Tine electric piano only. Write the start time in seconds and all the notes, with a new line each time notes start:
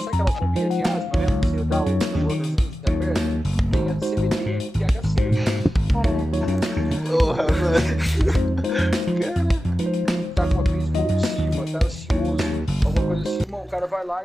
0.00 C6
0.13 A#5
0.27 G#5
0.55 G#3 D#4 F4 C5
0.70 F#5
0.85 F5
1.13 F#3 D#4 F4 C#5
1.71 F#3 D#4 F4 C#5
2.86 F#3 D#4 F4 C#5
3.73 G#3 D#4 F#4 C5
4.01 G#3 D#4 F#4 C5
5.17 G#3 D#4 F#4 C5
6.04 F#3 D#4 F4 C#5
6.32 F#3 D#4 F4 C#5
7.48 F#3 D#4 F4 C#5
8.35 G#3 D#4 F4 C5
8.63 G#3 D#4 F4 C5
9.79 G#3 D#4 F4 B4
9.86 C5
10.37 F#3 D#4 F4 C#5
10.94 F#3 D#4 F4 D#5
12.10 F#3 D#4 F4 C#5
12.96 G#3 D#4 F#4 C5
13.25 G#3 D#4 F#4 C5